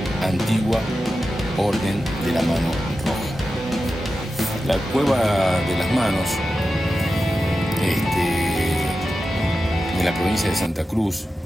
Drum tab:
CC |xxxxxxxx|xxxxxxxx|xxxxxxxx|xxxxxxx-|
SD |--o---o-|--o---o-|--o---o-|--o---oo|
BD |o---o--o|o---o--o|o---o--o|o---o---|

CC |--------|--------|--------|--------|
SD |--------|--------|--------|--------|
BD |--------|--------|--------|--------|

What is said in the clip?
antigua Orden de la Mano Roja. La cueva de las manos este, de la provincia de Santa Cruz